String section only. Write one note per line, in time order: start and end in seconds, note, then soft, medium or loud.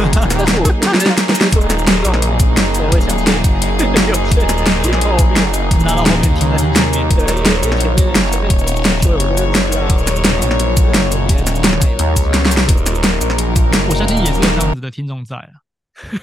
0.00 12.65 F#3 medium
0.00 12.65 A#3 medium
0.00 12.65 D#4 medium
0.00 1.50 G#4 medium
1.52 7.08 G#4 medium
7.11 12.67 C#5 medium
12.69 14.74 F#3 medium
12.69 14.74 A#3 medium
12.69 14.74 D#4 medium
12.69 14.74 A#4 medium